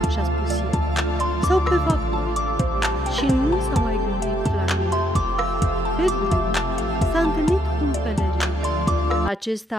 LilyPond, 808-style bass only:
\new Staff \with { instrumentName = "808-style bass" } { \clef bass \time 4/4 \key f \major \tempo 4 = 129 d,4. d,4. d,4 | a,,4. a,,8. c,16. a,,16. a,,4 | f,,4. f,4. f,,4 | f,,4. f,,4 a,,8 f,,4 |
d,4. d,4. d,4 | }